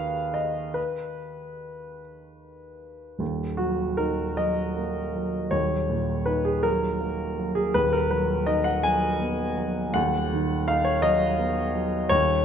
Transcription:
grand piano
Already playing: D#2 D#3 G#4 B4 F5
0.34 D#5
0.74 B4
3.19 D#1 D#2
3.57 F#3 F#4
3.97 D#4 A#4
4.37 F#3 D#5
4.77 A#3
5.15 F#3
5.51 D#1 D#2 C#5
5.90 A#2
6.26 D#4 B4
6.45 G#4
6.63 F#3 A#4
7.01 A#3
7.39 F#3
7.55 G#4
7.74 D#1 D#2 B4
7.93 A#4
8.11 F#3 B4
8.46 D#4 D#5
8.64 F#5
8.83 F#3 G#5
9.20 B3
9.58 F#3
9.94 D#1 D#2 F#5
10.33 D#3
10.68 D#4 F5
10.85 C#5
11.02 F#3 D#5
11.39 B3
11.75 F#3
12.09 D#1 D#2 C#5

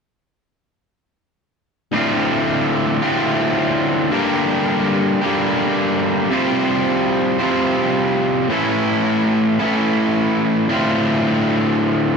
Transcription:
distorted electric guitar
1.92 D2 A2 D3 A3 C4 F4
3.02 D2 A2 D3 A3 C4 F4
4.11 G2 D3 G3 A#3 D4 G4
5.21 G2 D3 G3 A#3 D4 G4
6.30 C3 G3 C4 F4 G4 C5
7.39 C3 G3 C4 F4 G4 C5
8.49 A2 E3 A3 C#4 E4
8.53 A4
9.59 A2 E3 A3 C#4 E4 A4
10.68 D2 A2 D3 A3 C4 F4

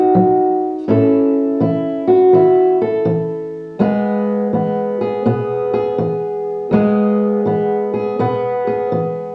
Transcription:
steel-string acoustic guitar
Already playing: B3 D#4 F#4
0.15 F#3
0.88 A2 C#4 E4 A4
1.60 E3 E4
2.08 F#4
2.33 E3 E4
2.82 A4
3.05 E3
3.79 E2 G#3 B3 G#4
4.53 E3 B3
5.01 G#4
5.26 B2 B3
5.74 G#4
5.99 E3
6.71 E2 G#3 B3 G#4
7.46 E3 B3
7.94 G#4
8.19 B2 B3
8.67 G#4
8.92 E3

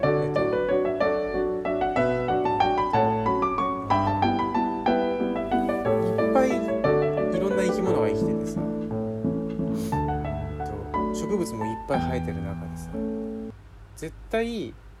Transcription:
grand piano
0.03 D3 F#4 A4 D5
0.36 F#3 D4 F#4 D5
0.53 B4
0.69 F#3 D4 F#4 C#5
0.85 E5
1.00 F#3 D4 F#4 A4 D5
1.33 F#3 D4 F#4
1.65 F#3 D4 F#4 E5
1.81 F#5
1.96 B2 B4 E5
2.28 F#3 D4 F#4 F#5
2.45 A5
2.60 F#3 D4 F#4 G5
2.78 B5
2.93 A2 C#5 F#5 A5
3.26 F#3 C#4 F#4 B5
3.42 D6
3.58 F#3 C#4 F#4 C#6
3.90 G2 E5 G5 B5
4.07 A5
4.22 G3 B3 E4 G5
4.39 B5
4.54 G3 B3 E4 A5
4.86 G3 B3 E4 B4 E5 G5
5.20 G3 B3 E4
5.36 E5
5.51 G3 B3 E4 F#5
5.69 D5
5.85 A2 G4 A4 C#5
6.18 G3 A3 E4 D5
6.50 G3 A3 E4 E5
6.68 C#5
6.84 D3 F#4 A4 D5
7.02 E5
7.17 F#3 A3 D4 D5
7.34 C#5
7.51 F#3 A3 D4 B4
7.69 G4
7.86 A2 D4 E4 A4
8.21 E3 A3 D4
8.56 E3 A3 D4
8.91 A2
9.24 E3 A3 C#4
9.59 E3 A3 C#4
9.92 D2 A5
10.08 F#5
10.25 E5
10.60 F#5
10.94 F#3 A3 D4 B5
11.61 A5
11.94 E2 G5
12.93 A3 C#4

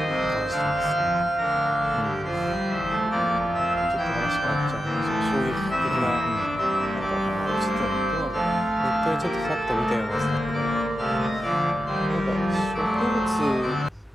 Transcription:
pipe organ
Already playing: C5 D#5
0.07 C2 C3
0.51 D2 D3 F5
0.73 D#2 D#3
0.94 F2 F3
1.38 D2 D3 A#4
1.81 A4
2.03 G4
2.24 F2 F3 C5
2.46 G3
2.68 E2 E3
2.89 A3
3.11 F2 F3 A#3 D5
3.54 C4 E5
3.76 F5
3.97 E2 E3 E4 G5
4.18 D4
4.40 D2 D3 C4
4.84 E2 E3 A#3
5.06 A3
5.48 G3
5.70 E2 E3 C4 E5
5.92 A#3
6.36 D4
6.58 G2 G3 C4 E5
6.80 A#3
7.01 G3 D5
7.45 A3 C5
7.67 A#3
7.89 C4
8.33 F2 F3 A3 F5
8.76 E2 E3
8.98 D2 D3
9.20 A#1 A#2 A#3 G4
9.43 A4
9.65 C2 C3 A3
9.87 A#4
10.09 D2 D3 A#3 C5
10.54 A#1 A#2 D5
10.98 C2 C3 A3 F5
11.20 D#5
11.42 D2 D3 F3 D5
11.86 D#2 D#3 G3 C5
12.08 A#4
12.31 F2 F3
12.52 A4
12.73 F#2 F#3 A3 D5
12.96 C5
13.40 D#5
13.62 D2 D3 C4 D5
13.84 C5

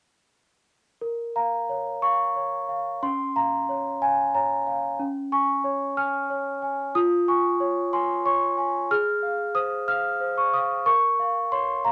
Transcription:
celesta
1.01 A#4
1.36 F5 A#5
1.69 C#5
2.02 F5 C#6
2.36 C#5
2.69 F5
3.03 C#4 C6
3.36 F5 A#5
3.69 C#5
4.02 F5 G#5
4.35 C#5 A#5
4.67 F5
5.00 C#4
5.32 G#5 C#6
5.64 C#5
5.97 G#5 F6
6.30 C#5
6.62 G#5
6.95 F4 D#6
7.28 G#5 C#6
7.60 C#5
7.93 G#5 C6
8.26 C#5 C#6
8.58 G#5
8.91 G#4 F6
9.23 F5
9.55 C5 D#6
9.88 F5 F6
10.20 C5
10.38 C#6
10.53 F5 D#6
10.86 A#4 C#6
11.19 F5
11.52 C#5 C6
11.85 F5 A#5

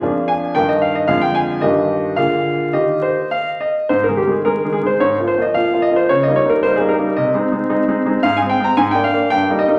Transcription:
grand piano
Already playing: G#4
0.01 F2 F3 A#3 D4
0.28 G#5
0.55 G2 D#3 A#3 D#4 G5
0.69 D#5
0.82 F5
0.95 D#5
1.07 F2 D3 G#3 G#4 F5
1.21 G5
1.35 G#5
1.61 G2 D#3 A#3 G4 D#5
2.16 A#2 D3 A#3 G#4 F5
2.73 D#3 A#3 G4 D#5
3.02 C5
3.31 F5
3.61 D#5
3.89 G#2 C5
4.04 A#4
4.09 D#3 G#3 G#4
4.17 G4
4.27 D#3 G#3 G#4
4.32 G#4
4.45 D#3 G#3 G#4 A#4
4.65 D#3 G#3 G#4
4.72 G#4
4.83 D#3 G#3 G#4
4.87 C5
5.00 G#2 C#5
5.20 F3 A#3 F4
5.28 C5
5.38 F3 A#3 F4 D#5
5.54 F3 A#3 F4 F5
5.73 F3 A#3 F4
5.82 D#5
5.91 F3 A#3 F4
5.96 C5
6.09 C#3 C#5
6.23 D#5
6.28 G3 A#3 D#4
6.36 C#5
6.45 G3 A#3 D#4
6.50 A#4
6.63 G3 A#3 D#4 C5
6.76 G3 G#4
6.80 A#3 D#4
6.89 A#4
6.99 G3 A#3 D#4
7.16 C3 D#5
7.34 G#3 C4 D#4
7.52 G#3 C4 D#4
7.69 G#3 C4 D#4
7.88 G#3 C4 D#4
8.06 G#3 C4 D#4
8.23 G#2 F5
8.37 G#5
8.42 G#3 C4
8.49 G5
8.60 G#3 C4 A#5
8.77 G#2 G#5
8.91 A#3 G5
8.95 D4
9.04 F5
9.13 A#3 D4
9.30 G2 G5
9.50 G3 A#3 D#4
9.59 D#5
9.68 G3 A#3 D#4

